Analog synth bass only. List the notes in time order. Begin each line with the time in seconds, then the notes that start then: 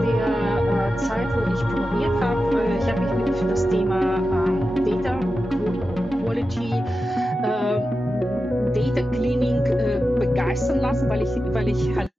0.12 A#2
0.27 C#4
0.42 F#3
0.57 F#2
0.72 F#3
0.87 A#2
1.02 C#4
1.17 F#3
1.32 F#2
1.46 F#3
1.62 A#2
1.77 C#4
1.91 F#3
2.06 F#2
2.21 F#3
2.36 A#2
2.51 C#4
2.66 F#3
2.81 F#2
2.96 F#3
3.11 A#2
3.26 C#4
3.41 F#3
3.56 F#2
3.71 F#3
3.86 A#2
4.01 C#4
4.16 F#3
4.31 F#2
4.46 F#3
4.61 A#2
4.76 C#4
4.92 F#3
5.07 F#2
5.22 F#3
5.36 A#2
5.51 C#4
5.66 F#3
5.81 F#2
5.96 F#3
6.11 C#4
6.26 A#2
6.41 F#2
6.56 A#3
6.71 A#2
6.87 F#2
7.01 B2
7.16 B3
7.32 D#3
7.47 F#4
7.62 B3
7.77 B2
7.91 B3
8.07 D#3
8.21 F#4
8.37 B3
8.52 B2
8.67 B3
8.82 D#3
8.97 F#4
9.12 B3
9.26 B2
9.42 B3
9.57 D#3
9.72 F#4
9.87 B3
10.02 B2
10.17 B3
10.32 D#3
10.47 F#4
10.62 B3
10.77 B2
10.92 B3
11.07 D#3
11.22 F#4
11.37 B3
11.51 B2
11.67 B3
11.82 D#3
11.96 F#4